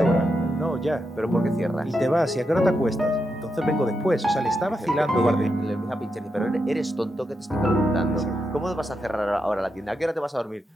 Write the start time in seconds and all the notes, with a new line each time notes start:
0.00 F2 D#3
0.05 G#3 B4 F5
0.10 B3
1.25 A#2
1.29 F3 G#3
1.35 D4
1.94 F4 E5
2.27 G#4
2.53 D#2 C#3 C#5
2.60 A3 F#4
2.64 F#4
2.99 D#5
3.61 C#3 G#3 F#5
3.67 D#4
4.24 G#5
4.45 A5
4.88 B5
5.09 G#2 F#3 A3 C6
5.14 C4 F#5
6.36 G#3 C4
7.50 C#2
7.55 G#2
7.60 E3
7.65 F#3 E6
7.70 B3
7.75 D#4